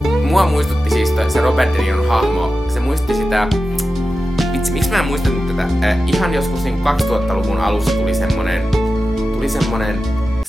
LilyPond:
<<
  \new Staff \with { instrumentName = "String section" } { \time 4/4 \key d \lydian \tempo 4 = 69 << { <d'' fis'' d'''>1 | <f'' g'' c'''>1 | <cis'' e'' cis'''>1 | } \\ { a1 | a'1~ | a'1 | } >> }
  \new Staff \with { instrumentName = "Nylon-string guitar" } { \time 4/4 \key d \lydian b'4 a'8 a'8 b'8 a'4 gis'8 | g'4 f'4 g'4 a'4 | cis''4 cis''4 a'4. r8 | }
  \new Staff \with { instrumentName = "Steel-string acoustic guitar" } { \time 4/4 \key d \lydian r1 | f16 c'16 f'16 a'16 f'16 a'16 c'16 f'16 f16 c'16 f'16 a'16 f'16 a'16 c'16 f'16 | a,16 cis'16 e'16 a'16 e'16 a'16 cis'16 e'16 a,16 cis'16 e'16 a'16 e'16 a'16 cis'16 e'16 | }
  \new Staff \with { instrumentName = "Felt piano" } { \time 4/4 \key d \lydian <d a>8 d'8 fis'8 d'8 fis'8 d'4 a8 | f8 c'8 f8 c'8 f8 c'8 f4 | a8 e'8 a8 e'8 a8 e'8 a4 | }
  \new Staff \with { instrumentName = "Sub bass" } { \clef bass \time 4/4 \key d \lydian d,8. d,8. d,4 a,,8 b,,8 d,,8 | f,,8. f,,8. f,,4 c,8 f,,8 g,,8 | a,,8. a,,8. a,,4 e,,8 fis,,8 b,,8 | }
  \new DrumStaff \with { instrumentName = "Drums" } \drummode { \time 4/4 r4 r4 r4 r4 | <hh bd>8 hh8 <hh sn>8 <hh bd>8 <hh bd>8 hh8 <hh sn>8 hh8 | <hh bd>8 hh8 <hh sn>8 <hh bd>8 <hh bd>8 hh8 <hh sn>8 hh8 | }
>>